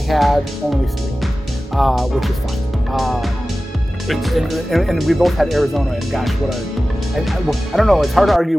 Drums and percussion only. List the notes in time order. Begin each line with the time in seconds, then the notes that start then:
0.22 kick, snare
0.47 open hi-hat
0.72 kick
0.97 open hi-hat
1.22 kick, snare
1.48 open hi-hat
1.73 kick
1.98 open hi-hat
2.23 kick, snare
2.48 open hi-hat
2.74 kick, high conga
2.86 cross-stick
2.99 open hi-hat
3.24 kick, snare
3.37 high conga
3.49 open hi-hat
3.75 kick
3.88 low conga
4.00 cross-stick, open hi-hat
4.13 high conga
4.25 kick, snare
4.50 open hi-hat
4.63 low conga
4.75 kick, high conga
4.88 cross-stick
5.01 open hi-hat
5.26 kick, snare
5.39 high conga
5.51 open hi-hat
5.76 kick
5.89 low conga
6.01 cross-stick, open hi-hat
6.14 high conga
6.27 kick, snare
6.52 open hi-hat
6.64 low conga
6.77 kick, high conga
6.90 cross-stick
7.02 open hi-hat
7.28 kick, snare
7.41 high conga
7.53 open hi-hat
7.78 kick
7.91 low conga
8.03 cross-stick, open hi-hat
8.17 high conga
8.29 kick, snare